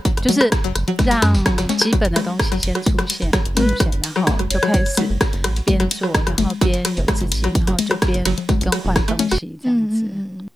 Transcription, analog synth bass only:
\new Staff \with { instrumentName = "Analog synth bass" } { \clef bass \time 4/4 \key fis \minor \tempo 4 = 128 r16 fis,,16 r8. fis,,16 fis,,16 r8. fis,16 fis,,16 r16 fis,,16 r8 | r16 fis,,16 r8. fis,,16 fis,,16 r4 fis,,16 r16 fis,,16 a,,16 r16 | r16 fis,,16 r8. fis,,16 fis,,16 r4 fis,,16 r16 fis,,16 a,,16 r16 | r16 fis,,16 r8. fis,,16 fis,,16 r4 fis,,16 r16 fis,,16 a,,16 r16 |
r16 fis,,16 r8. fis,,16 fis,,16 r8 a,,16 r16 e,,16 r8. e,,16 | }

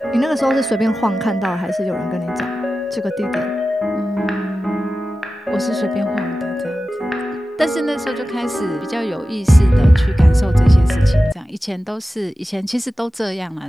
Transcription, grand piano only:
\new Staff \with { instrumentName = "Grand piano" } { \time 4/4 \key gis \minor \tempo 4 = 127 <ais cis' gis'>16 r8 <ais cis' gis'>8 r8 <ais cis' ais'>4 r4 r16 | <b fis' gis'>16 r8 <b fis' gis'>4 r4 <b fis' gis'>8 r8. | <gis dis' e' gis'>16 r8 <gis dis' e' gis'>8 r8 <gis dis' e' gis'>4 r8. <b fis' gis'>8~ | <b fis' gis'>8 r16 <b fis' gis'>4 r4 <b fis' gis'>8 r8. |
<ais cis' gis'>16 r8 <ais cis' gis'>8 r8 <ais cis' gis'>16 <cis' dis' g'>4. r8 | <b fis' gis'>8. r8. <b fis' b'>16 r8 <b fis' gis'>8. r4 | }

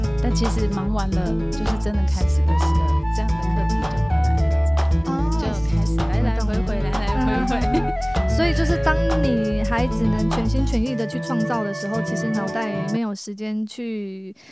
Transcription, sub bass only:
\new Staff \with { instrumentName = "Sub bass" } { \clef bass \time 4/4 \key d \major \tempo 4 = 111 a,,4~ a,,16 r16 g,,8 e,,4 a,,8 cis,8 | d,4. a,,4. a,,8 d,8~ | d,4~ d,16 r16 a,,8 a,,2 | fis,,4. e,,4. cis,8 a,,8~ |
a,,4~ a,,16 r16 g,,8 e,,8 e,,8. a,,8. | r1 | }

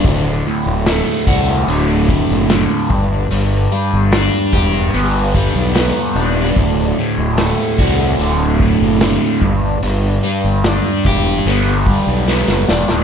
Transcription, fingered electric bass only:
\new Staff \with { instrumentName = "Fingered electric bass" } { \clef bass \time 4/4 \key g \lydian \tempo 4 = 74 d,,8 r16 d,,8 r16 c,8 d,,8. fis,,8 r16 g,,8 | g,,8 r16 g,,8 r16 e,,8 g,,8. b,,8 r16 ees,,8 | d,,8 r16 d,,8 r16 c,8 d,,8. fis,,8 r16 g,,8 | g,,8 r16 g,,8 r16 e,,8 g,,8. b,,8 fis,,16 e,,16 d,,16 | }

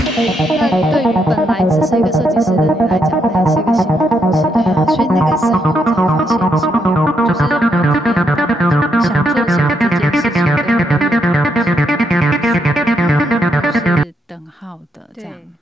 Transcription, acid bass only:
\new Staff \with { instrumentName = "Acid bass" } { \clef bass \time 4/4 \key ees \minor \tempo 4 = 137 ees'16 bes16 ges16 ees16 ees'16 bes16 ges16 ees16 ees'16 bes16 ges16 ees16 ees'16 bes16 ges16 ees16 | ees'16 bes16 ges16 ees16 ees'16 bes16 ges16 ees16 ees'16 bes16 ges16 ees16 ees'16 bes16 ges16 ees16 | ees'16 bes16 ges16 ees16 ees'16 bes16 ges16 ees16 ees'16 bes16 ges16 ees16 ees'16 bes16 ges16 ees16 | ees'16 bes16 ges16 ees16 ees'16 bes16 ges16 ees16 ees'16 bes16 ges16 ees16 ees'16 bes16 ges16 ees16 |
d'16 bes16 f16 d16 d'16 bes16 f16 d16 d'16 bes16 f16 d16 d'16 bes16 f16 d16 | d'16 bes16 f16 d16 d'16 bes16 f16 d16 d'16 bes16 f16 d16 d'16 bes16 f16 d16 | d'16 bes16 f16 d16 d'16 bes16 f16 d16 d'16 bes16 f16 d16 d'16 bes16 f16 d16 | d'16 bes16 f16 d16 d'16 bes16 f16 d16 d'16 bes16 f16 d16 d'16 bes16 f16 d16 | }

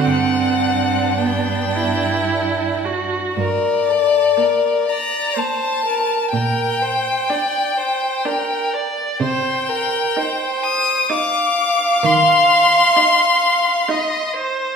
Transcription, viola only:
\new Staff \with { instrumentName = "Viola" } { \time 3/4 \key g \major \tempo 4 = 63 c'4 b8 e'4 fis'8 | \key g \minor r4 bes4 bes4 | r4 d'4 d'4 | r4 ees'4 ees'4 |
r4 ees'4 ees'4 | }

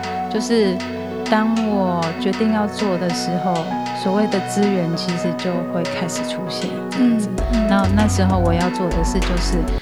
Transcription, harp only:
\new Staff \with { instrumentName = "Harp" } { \time 4/4 \key fis \dorian \tempo 4 = 98 fis16 r16 b16 r16 b16 r16 e16 fis'16 b16 r16 fis16 b16 fis'16 fis16 b16 fis'16 | fis16 r16 b16 r16 b16 r16 dis16 fis'16 b16 r16 fis16 b16 fis'16 fis16 b16 fis'16 | fis16 r16 b16 r16 b16 r16 dis16 fis'16 b16 r16 fis16 r16 fis'16 fis'16 r8 | fis16 r16 b16 r16 b16 r16 e16 fis'16 b16 r16 fis16 b16 fis'16 fis16 b16 fis'16 | }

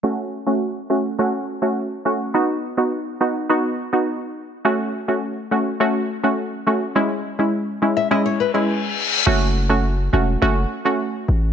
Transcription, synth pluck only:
\new Staff \with { instrumentName = "Synth pluck" } { \time 4/4 \key fis \dorian \tempo 4 = 104 <a cis' fis'>16 r8 <a cis' fis'>16 r8 <a cis' fis'>16 r16 <a cis' fis'>16 r8 <a cis' fis'>16 r8 <a cis' fis'>16 r16 | <b dis' fis'>16 r8 <b dis' fis'>16 r8 <b dis' fis'>16 r16 <b dis' fis'>16 r8 <b dis' fis'>16 r4 | <a cis' fis'>16 r8 <a cis' fis'>16 r8 <a cis' fis'>16 r16 <a cis' fis'>16 r8 <a cis' fis'>16 r8 <a cis' fis'>16 r16 | <gis cis' e'>16 r8 <gis cis' e'>16 r8 <gis cis' e'>16 r16 <gis cis' e'>16 r8 <gis cis' e'>16 r4 |
<a cis' fis'>8. <a cis' fis'>16 r8 <a cis' fis'>16 r16 <a cis' fis'>16 r8 <a cis' fis'>16 r4 | }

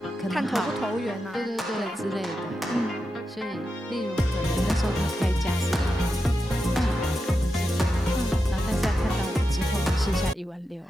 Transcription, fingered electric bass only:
\new Staff \with { instrumentName = "Fingered electric bass" } { \clef bass \time 4/4 \key bes \minor \tempo 4 = 116 r1 | r1 | bes,,8 bes,,16 bes,,8. ees,16 r8. f,4 bes,,16 f,,16 | bes,,8 bes,,16 bes,,8. ees,16 r8. f,4 bes,,16 f,,16 |
ges,,8 ges,,16 ges,,8. bes,,16 r8. des,4 ges,,16 des,16 | }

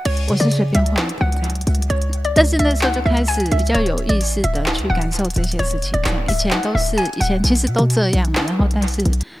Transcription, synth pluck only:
\new Staff \with { instrumentName = "Synth pluck" } { \time 4/4 \key cis \phrygian \tempo 4 = 130 cis''8. d''8. e''4 fis''4. | cis''8. d''8. e''8 fis''8 e''8 gis''8 e''8 | cis''8. d''8. e''4 fis''4. | cis''8. d''8. e''8 fis''8 e''8 gis''8 fis''8 |
r1 | }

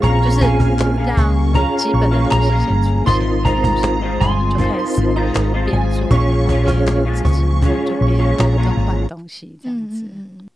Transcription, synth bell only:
\new Staff \with { instrumentName = "Synth bell" } { \time 4/4 \key bes \minor \tempo 4 = 79 des'''8 r16 f'''16 r8 des'''8 r8 des'''8 bes''8. r16 | c'''16 r8 bes''8 r16 aes''16 r8 c'''16 r16 bes''16 r8 aes''16 r16 | des'''8 r16 f'''16 r8 des'''8 r8 des'''8 bes''8. r16 | }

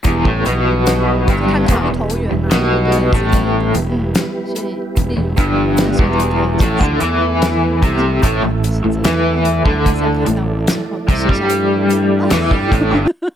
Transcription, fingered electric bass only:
\new Staff \with { instrumentName = "Fingered electric bass" } { \clef bass \time 4/4 \key e \minor \tempo 4 = 74 e,,16 a,,16 b,,4 g,,8 e,,16 e,,8 e,,16 b,,8. a,,16~ | a,,8 e,,8 r4 e,,16 e,,16 g,,8. e,,8. | a,,16 d,16 e,4 c,8 a,,16 a,,8 a,,16 e,8. d,16~ | d,8 a,,8 r8 c,16 g,4~ g,16 e,16 g,16 a,,16 g,,16 | }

